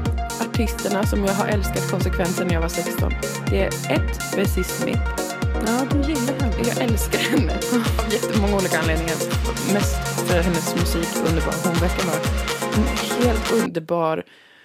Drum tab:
HH |x-oxx-oxx-oxx-ox|x-oxx-oxx-oxx-ox|x-oxx-oxx-oxx-ox|x-oxx-oxx-oxx-ox|
SH |----------------|----------------|----------------|----------------|
CP |----------------|----------------|----------------|----------------|
BD |o---o---o---o---|o---o---o---o---|o---o---o---o---|o---o---o---o---|

HH |x-oxx-oxx-oxx-ox|x-oxx-oxx-oxx-ox|x-oxx-oxx-oxx-ox|
SH |xx-xxx-xxx-xxx-x|xx-xxx-xxx-xxx-x|xx-xxx-xxx-xxx-x|
CP |x---x---x---x---|x---x---x---x---|x-x-x-x-x-x-x-x-|
BD |o---o---o---o---|o---o---o---o---|o---o---o---o---|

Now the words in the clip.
artisterna som jag har älskat konsekvent sedan jag var 16, det är ett, Bessie Smith. Ja, du gillar henne. Jag älskar henne av jättemånga olika anledningar. Mest för hennes musik är underbar. Hon verkar vara en helt underbar,